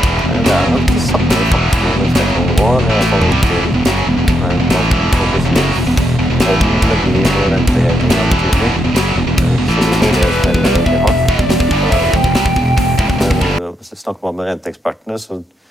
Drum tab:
CC |x---x---x---x---|x---x---x-------|x---x---x---x---|x---x---x---x---|
HH |----------------|----------------|----------------|----------------|
SD |----o-------o---|----o-------o---|----o-------o---|----o-------o---|
T2 |----------------|--------------o-|----------------|----------------|
FT |----------------|---------------o|----------------|----------------|
BD |o-------o-----o-|o-------o-------|o-------o-----o-|o-------o-----o-|

CC |x---x---x---x---|x---x---x-------|----------------|----------------|
HH |----------------|----------------|o---o---o---o---|o---o---o---o---|
SD |----o-------o---|----o-------oooo|----o-------o---|----o-------o---|
T2 |----------------|----------------|----------------|----------------|
FT |----------------|----------------|----------------|----------------|
BD |o-------o-----o-|o-------o-------|o-oo-oo-o-oo-oo-|o-oo-oo-o-oo-oo-|